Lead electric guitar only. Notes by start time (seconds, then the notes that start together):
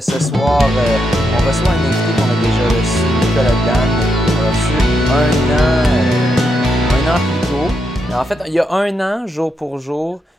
0.35 A4
0.60 C#5
0.87 C#5
1.14 E5
1.66 F#5
2.18 E5
2.45 A4
2.71 C#5
2.97 C#5
3.24 E5
3.77 F#5
4.29 E5
4.82 F#5
5.59 G#5
5.86 A5
6.25 G#5
6.38 F#5
6.64 A4
6.91 C#5
7.31 B4
7.70 C#5
7.97 D#5